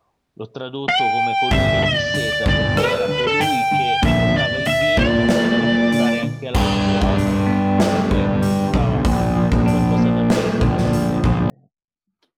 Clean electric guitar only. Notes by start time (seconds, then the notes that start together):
1.51 G2 D3 G3
1.83 G2 D3
2.14 G2 D3
2.46 G2 D3
2.76 G2 D3
3.08 G2 D3
3.39 G2 D3
3.71 G2 D3
4.02 A#2 D3 F3
4.34 A#2 D3
4.67 A#2 D3
4.98 A#2 D3
5.29 A#2 D3
5.61 A#2 D3
5.91 A#2 D3
6.22 A#2 D3
6.54 G2
6.86 G3
7.16 D4
7.46 B3
7.78 G3
8.10 D3
8.42 G3
8.74 D3
9.05 A#2
9.36 F3
9.66 D4
9.98 A#3
10.30 F3
10.61 D3
10.92 F3
11.24 D3